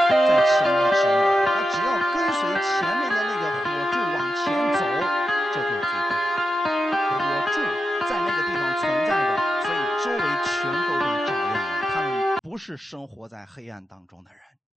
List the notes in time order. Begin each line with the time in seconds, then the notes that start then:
Already playing: F5
0.10 C4 D#5
0.38 G4
0.65 F4 D5
0.92 G4
1.46 F4
1.74 F4
2.01 F4
2.28 D4
2.55 G4
2.83 F4
3.10 G#4
3.65 F4
3.92 F4
4.19 F4
4.47 D4
4.74 G4
5.01 F4
5.28 G#4
5.83 F4
6.10 F4
6.37 F4
6.65 D#4
6.92 G4
7.20 F4
7.47 G#4
8.01 F4
8.29 F4
8.55 F4
8.83 D#4
9.10 G4
9.37 F4
9.65 G#4
10.19 F4
10.46 F4
10.73 F4
11.01 D4
11.28 G4
11.55 F4
11.83 G4